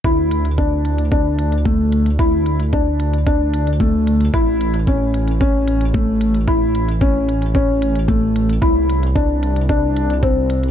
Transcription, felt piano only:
\new Staff \with { instrumentName = "Felt piano" } { \time 4/4 \key a \phrygian \tempo 4 = 112 e'4 d'4 d'4 a4 | e'4 d'4 d'4 a4 | e'4 cis'4 cis'4 a4 | e'4 cis'4 cis'4 a4 |
e'4 d'4 d'4 c'4 | }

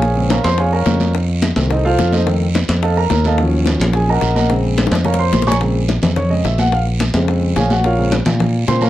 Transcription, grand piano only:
<<
  \new Staff \with { instrumentName = "Grand piano" } { \time 4/4 \key bes \minor \tempo 4 = 215 <aes' des'' f'' aes''>4 <bes' des'' f'' bes''>8 <c'' c'''>8 <aes' des'' f'' aes''>8 <bes' des'' f'' bes''>4. | r2 <ees' a' c'' ees''>8 <f' a' c'' f''>4 <ees' a' c'' ees''>8 | r2 <a' ees'' f'' a''>8 <bes' bes''>4 <a' ees'' f'' a''>8 | r2 <aes' aes''>8 <bes' ees'' ges'' bes''>4 <bes' ees'' ges'' bes''>8 |
r2 <bes' des'' f'' bes''>8 <c'' c'''>4 <des'' aes'' bes'' des'''>8 | r2 des''8 ees''8 e''8 ges''8 | f''8 r2 r8 <aes' des'' f'' aes''>8 <ges' ges''>8 | <f' bes' des'' f''>4 r2 <c'' c'''>8 <bes' des'' f'' bes''>8 | }
  \new Staff \with { instrumentName = "Grand piano" } { \clef bass \time 4/4 \key bes \minor r8 <des aes c'>8 r2 <des aes c'>8 r8 | r4. <ees a c'>8 r2 | <ees a c'>8 r2. r8 | <f ges des'>1 |
<des aes c'>4. r2 r8 | <des aes c'>8 r2 <des aes c'>8 r4 | r4. <des aes c'>4. r4 | r8 <des aes c'>8 r2 <des aes c'>8 r8 | }
>>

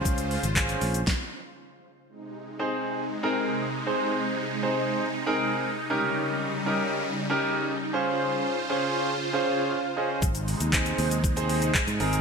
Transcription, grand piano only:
\new Staff \with { instrumentName = "Grand piano" } { \time 4/4 \key aes \major \tempo 4 = 118 << { r1 | r1 | r1 | r1 |
r2 r8 aes''8 f''8 ees''8 | r1 | } \\ { <des' f' aes' c''>8. r16 <des' f' aes' c''>8. r2 r16 | r4 <c' ees' aes' c''>8. r8 <c' ees' aes' bes'>8. r8 <c' ees' aes' c''>8~ | <c' ees' aes' c''>8 r8 <c' ees' aes' c''>8. r8 <c' ees' aes' bes'>8. r8 <des' ees' g' bes'>8~ | <des' ees' g' bes'>8. r16 <des' ees' g' bes'>8. r8 <des' ees' g' bes'>8. r8 <des' f' aes' c''>8~ |
<des' f' aes' c''>8. r16 <des' f' aes' c''>8. r8 <des' f' aes' c''>8. r8 <des' f' aes' c''>8 | r4 <c' ees' aes' c''>8. r8 <c' ees' aes' c''>8. r8 <c' ees' aes' bes'>8 | } >> }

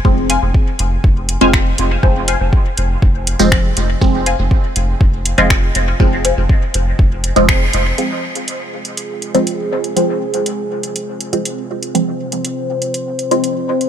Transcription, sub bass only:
\new Staff \with { instrumentName = "Sub bass" } { \clef bass \time 4/4 \key f \minor \tempo 4 = 121 f,,8. f,,16 r8 f,,16 r16 f,,8. f,,8. f,,16 r16 | f,,8. f,,16 r8 f,,16 r16 f,,8. f,,8. f,,16 r16 | f,,8. f,,16 r8 f,,16 r16 f,,8. f,,8. f,,16 r16 | f,,8. f,,16 r8 f,,16 r16 f,,8. f,,8. f,,16 r16 |
r1 | r1 | r1 | }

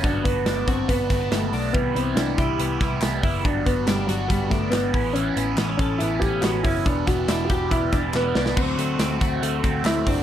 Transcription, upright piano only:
\new Staff \with { instrumentName = "Upright piano" } { \time 4/4 \key g \major \tempo 4 = 141 d'8 b4 c'8 b4 a4 | b8 c'8 d'8 e'2 r8 | d'8 b8 g8 fis8 g8 a8 b4 | cis'4 r8 cis'8 e'8 g'8 fis'8 e'8 |
d'8 fis'8 e'16. g'32 fis'8 e'8 d'8 b8 b8 | c'2. e'8 d'8 | }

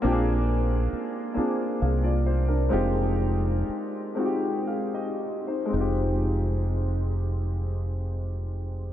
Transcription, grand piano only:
\new Staff \with { instrumentName = "Grand piano" } { \time 6/8 \key f \dorian \tempo 4. = 40 << { r2 <aes' f''>16 <f' d''>16 c''16 <d' bes'>16~ | <d' bes'>16 r4. r16 <aes' f''>16 <g' ees''>8 <ees' c''>16~ | <ees' c''>16 r2 r8. | } \\ { <bes c' d' f' g' aes'>4 r8 <bes c' d' f' aes'>4 r8 | <aes c' ees' f' g'>4 r8 <aes c' ees' f' ges' g'>4 r8 | <aes c' ees' f' g'>2. | } >> }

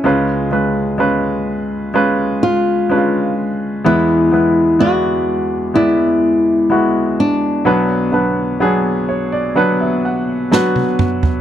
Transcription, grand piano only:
<<
  \new Staff \with { instrumentName = "Grand piano" } { \time 4/4 \key e \mixolydian \tempo 4 = 63 << { r1 | r1 | r4. cis''16 d''16 fis''16 e''16 fis''8 a''4 | } \\ { <gis cis' eis' b'>8 <gis cis' eis' b'>8 <gis cis' eis' b'>4 <gis cis' eis' b'>4 <gis cis' d' eis' b'>4 | <gis b e' b'>8 <gis b e' b'>8 <gis b e' d''>4 <gis b e' d''>4 <gis b e' fis'>4 | <fis b d' b'>8 <fis b d' b'>8 <fis b d' gis'>4 <fis b d' b'>4 <fis b d' b'>4 | } >> }
  \new Staff \with { instrumentName = "Grand piano" } { \clef bass \time 4/4 \key e \mixolydian <cis, cis>1 | <e, e>1 | <b,, b,>1 | }
>>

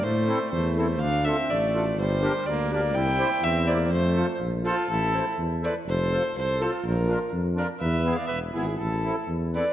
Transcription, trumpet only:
\new Staff \with { instrumentName = "Trumpet" } { \time 2/4 \key f \major \tempo 4 = 123 a4 a8 a8 | d'8 c'8 a4 | g4 bes8 bes8 | e'4 c'8 bes8 |
a4 r8 f'8 | \key a \minor e'4 r8 b'8 | a'4 a'8 f'8 | f'4 r8 bes'8 |
b'8. d''16 b'8 e'8 | e'4 r8 b'8 | }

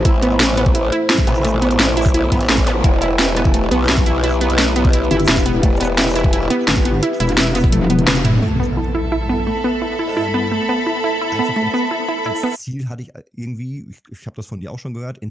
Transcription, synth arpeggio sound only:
\new Staff \with { instrumentName = "Synth arpeggio sound" } { \time 4/4 \key a \minor \tempo 4 = 172 e'8 b8 a8 b8 e'8 e'8 e'8 b8 | a8 b8 e'8 e'8 e'8 b8 a8 b8 | e'8 e'8 e'8 b8 a8 b8 e'8 e'8 | e'8 b8 a8 b8 e'8 e'8 e'8 b8 |
a8 b8 e'8 e'8 e'8 b8 a8 b8 | e'8 e'8 e'8 b8 a8 b8 b8 e'8 | a8 b8 e'8 e'8 e'8 b8 a8 b8 | e'8 e'8 e'8 b8 a8 b8 e'8 e'8 |
e'8 b8 a8 b8 e'8 e'8 e'8 b8 | }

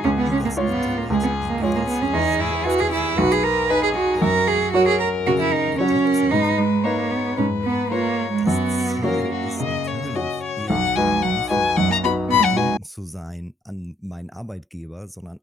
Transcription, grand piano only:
\new Staff \with { instrumentName = "Grand piano" } { \time 4/4 \key cis \mixolydian \tempo 4 = 114 cis,4 <eis' cis''>4 cis,4 <eis' cis''>4 | \key b \major e,4 <e' b'>4 b,,4 <dis' b'>4 | fis,4 <fis fis' cis''>4 cis4 <fis fis' cis''>4 | gis,4 <dis' b'>4 gis,4 <eis' b'>4 |
fis,4 <cis' fis' cis''>4 cis4 <cis' fis' cis''>4 | b,,8 <dis' fis' b'>4 <dis' fis' b'>8 fis,8 <dis' fis' b'>4 <dis' fis' b'>8 | }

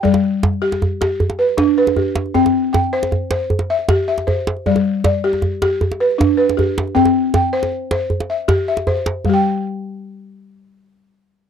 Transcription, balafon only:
\new Staff \with { instrumentName = "Balafon" } { \time 12/8 \key g \major \tempo 4. = 104 << { <d'' g''>4. r2 b'4 b'4. | g''4 g''4. r4 e''4 e''4. | d''4 d''4. r4 b'4 b'4. | g''4 g''4. r4 e''4 e''4. |
<g g' g''>1. | } \\ { g4 r8 g'4 g'4 r8 d'4 g'4 | c'4 r8 c''4 c''4 r8 g'4 c''4 | g4 r8 g'4 g'4 r8 d'4 g'4 | c'4 r8 c''4 c''4 r8 g'4 c''4 |
r1. | } >> }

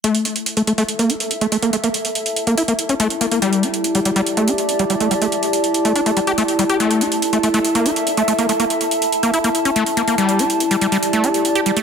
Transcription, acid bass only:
\new Staff \with { instrumentName = "Acid bass" } { \time 4/4 \tempo 4 = 142 a8 e'16 r8 a16 a16 a16 r16 bes16 e'16 r8 a16 a16 bes16 | a16 bes16 r4 r16 bes16 e'16 bes16 r16 cis'16 a16 r16 bes16 bes16 | g8 d'16 r8 g16 g16 g16 r16 a16 d'16 r8 g16 g16 a16 | g16 a16 r4 r16 a16 d'16 a16 g16 g'16 a16 r16 g16 g'16 |
a8 e'16 r8 a16 a16 a16 r16 bes16 e'16 r8 a16 a16 bes16 | a16 bes16 r4 r16 bes16 e'16 bes16 r16 cis'16 a16 r16 bes16 bes16 | g8 d'16 r8 g16 g16 g16 r16 a16 d'16 r8 g'16 g16 a16 | }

